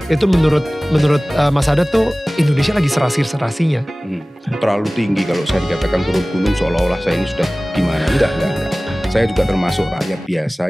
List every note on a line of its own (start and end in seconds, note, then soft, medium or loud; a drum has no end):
0.00 0.25 C#2 medium
0.00 0.15 F#3 medium
0.00 0.16 A#3 medium
0.00 0.29 D#4 medium
0.00 0.15 F4 medium
0.00 0.29 F#4 medium
0.00 0.30 A#4 medium
0.00 0.29 F5 medium
0.00 closed hi-hat medium
0.16 0.29 F#3 soft
0.16 0.29 A#3 medium
0.16 0.28 F4 medium
0.16 closed hi-hat soft
0.32 0.57 F#1 medium
0.32 0.47 A#3 medium
0.32 2.87 C#4 medium
0.32 2.87 D#4 medium
0.32 0.48 D#4 medium
0.32 2.88 F#4 medium
0.32 0.48 F#4 medium
0.32 1.00 A#4 medium
0.32 2.88 A#4 medium
0.32 kick loud
0.32 closed hi-hat medium
0.49 muted clean electric guitar stroke soft
0.49 closed hi-hat medium
0.65 0.77 A#3 medium
0.65 0.77 D#4 medium
0.65 0.77 F#4 medium
0.65 closed hi-hat medium
0.81 1.06 F#1 loud
0.81 0.93 A#3 medium
0.81 0.93 D#4 medium
0.81 0.93 F#4 medium
0.81 closed hi-hat soft
0.98 1.30 C#5 loud
0.98 muted clean electric guitar stroke medium
0.98 snare loud
1.13 muted clean electric guitar stroke soft
1.13 closed hi-hat medium
1.29 1.54 G#1 medium
1.29 1.44 A#3 medium
1.29 1.45 D#4 medium
1.29 1.44 F#4 medium
1.29 1.39 D#5 loud
1.29 closed hi-hat medium
1.45 muted clean electric guitar stroke soft
1.45 closed hi-hat soft
1.62 2.29 C#5 loud
1.62 muted clean electric guitar stroke soft
1.62 kick medium
1.62 closed hi-hat medium
1.78 muted clean electric guitar stroke soft
1.78 closed hi-hat medium
1.94 2.19 F#1 medium
1.94 2.09 A#3 medium
1.94 2.09 D#4 medium
1.94 2.09 F#4 medium
1.94 closed hi-hat medium
2.10 muted clean electric guitar stroke soft
2.10 closed hi-hat soft
2.26 2.59 A#4 medium
2.26 muted clean electric guitar stroke soft
2.26 snare loud
2.42 muted clean electric guitar stroke soft
2.42 closed hi-hat soft
2.58 2.83 F#1 medium
2.58 2.73 A#3 medium
2.58 2.74 D#4 medium
2.58 2.74 F#4 medium
2.58 3.20 G#4 medium
2.58 closed hi-hat medium
2.75 muted clean electric guitar stroke soft
2.75 closed hi-hat soft
2.90 3.06 B3 medium
2.90 4.49 C#4 medium
2.90 4.49 F4 medium
2.90 3.06 F4 medium
2.90 4.50 G#4 medium
2.90 3.06 G#4 medium
2.90 4.50 B4 medium
3.07 muted clean electric guitar stroke soft
3.23 3.35 B3 medium
3.23 3.35 F4 medium
3.23 3.36 G#4 medium
3.39 3.52 B3 medium
3.39 3.51 F4 medium
3.39 3.51 G#4 medium
3.55 muted clean electric guitar stroke soft
3.72 muted clean electric guitar stroke soft
3.88 4.02 B3 medium
3.88 4.03 F4 medium
3.88 4.03 G#4 loud
4.04 muted clean electric guitar stroke soft
4.20 muted clean electric guitar stroke soft
4.36 muted clean electric guitar stroke soft
4.52 4.67 B3 medium
4.52 5.48 C#4 medium
4.52 5.49 F4 soft
4.52 4.67 F4 medium
4.52 5.49 G#4 medium
4.52 4.67 G#4 medium
4.52 5.50 B4 medium
4.68 muted clean electric guitar stroke soft
4.85 muted clean electric guitar stroke soft
4.85 snare medium
5.01 muted clean electric guitar stroke soft
5.16 5.31 B3 medium
5.16 5.32 F4 medium
5.16 5.32 G#4 medium
5.16 snare medium
5.33 muted clean electric guitar stroke soft
5.33 snare medium
5.49 5.74 F#1 loud
5.49 10.27 F#3 medium
5.49 8.03 G#3 medium
5.49 10.27 G#3 medium
5.49 5.64 C#4 medium
5.49 8.03 C#4 medium
5.49 10.27 C#4 medium
5.49 5.64 F#4 medium
5.49 8.04 F#4 medium
5.49 5.64 G#4 medium
5.49 5.98 G#4 medium
5.49 8.04 G#4 medium
5.49 8.04 C#5 medium
5.49 kick loud
5.49 crash loud
5.65 muted clean electric guitar stroke medium
5.81 5.93 C#4 medium
5.81 5.93 F#4 medium
5.81 5.94 G#4 medium
5.81 kick medium
5.81 closed hi-hat medium
5.97 6.22 F#1 loud
5.97 6.10 C#4 medium
5.97 6.09 F#4 medium
5.97 6.09 G#4 medium
5.97 6.46 A#4 medium
6.14 snare loud
6.14 closed hi-hat medium
6.14 tambourine medium
6.30 muted clean electric guitar stroke soft
6.45 6.82 G#1 medium
6.45 6.60 C#4 medium
6.45 6.61 F#4 medium
6.45 6.61 G#4 loud
6.45 7.13 B4 medium
6.45 kick medium
6.45 closed hi-hat medium
6.62 muted clean electric guitar stroke soft
6.78 muted clean electric guitar stroke soft
6.78 kick loud
6.78 closed hi-hat medium
6.94 muted clean electric guitar stroke medium
7.10 7.35 A#1 loud
7.10 7.25 C#4 medium
7.10 7.25 F#4 medium
7.10 7.25 G#4 loud
7.10 7.43 C#5 loud
7.10 closed hi-hat medium
7.26 muted clean electric guitar stroke soft
7.42 7.67 G#1 medium
7.42 7.75 D#5 loud
7.42 muted clean electric guitar stroke soft
7.42 snare loud
7.42 closed hi-hat medium
7.42 tambourine medium
7.59 muted clean electric guitar stroke soft
7.74 7.99 C#2 loud
7.74 7.89 C#4 medium
7.74 7.90 F#4 medium
7.74 7.89 G#4 medium
7.74 8.08 D#5 loud
7.74 open hi-hat medium
7.91 muted clean electric guitar stroke soft
7.91 closed hi-hat soft
8.07 8.44 F#1 loud
8.07 10.27 G#3 medium
8.07 8.22 C#4 medium
8.07 10.27 C#4 medium
8.07 8.22 F#4 medium
8.07 10.27 F#4 medium
8.07 8.22 G#4 medium
8.07 10.27 G#4 medium
8.07 8.15 C5 medium
8.07 8.39 C#5 loud
8.07 kick loud
8.07 closed hi-hat loud
8.16 10.27 C#5 medium
8.23 muted clean electric guitar stroke soft
8.39 8.51 C#4 medium
8.39 8.51 F#4 medium
8.39 8.51 G#4 medium
8.39 8.71 C#5 medium
8.39 closed hi-hat medium
8.55 8.68 G#1 medium
8.55 8.68 C#4 medium
8.55 8.67 F#4 medium
8.55 8.67 G#4 medium
8.55 closed hi-hat medium
8.71 9.05 C#5 loud
8.71 muted clean electric guitar stroke soft
8.71 snare loud
8.71 closed hi-hat medium
8.71 tambourine medium
8.87 9.00 F#1 loud
8.87 muted clean electric guitar stroke medium
9.03 9.28 F#2 loud
9.03 9.18 C#4 medium
9.03 9.19 F#4 medium
9.03 9.18 G#4 loud
9.03 9.97 F#5 loud
9.03 kick medium
9.03 closed hi-hat medium
9.19 muted clean electric guitar stroke soft
9.36 9.61 F#1 loud
9.36 muted clean electric guitar stroke soft
9.36 kick medium
9.36 closed hi-hat medium
9.52 muted clean electric guitar stroke medium
9.67 9.93 F#1 loud
9.67 9.83 C#4 medium
9.67 9.83 F#4 medium
9.67 9.83 G#4 loud
9.67 closed hi-hat medium
9.84 muted clean electric guitar stroke soft
10.00 muted clean electric guitar stroke soft
10.00 snare loud
10.00 closed hi-hat medium
10.00 tambourine medium
10.16 muted clean electric guitar stroke soft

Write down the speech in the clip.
itu menurut menurut uh, Mas Hadat tuh Indonesia lagi serasi-serasinya. Hmm, terlalu tinggi kalau saya dikatakan turun gunung seolah-olah saya ini sudah gimana. Enggak, enggak, enggak. Saya juga termasuk rakyat biasa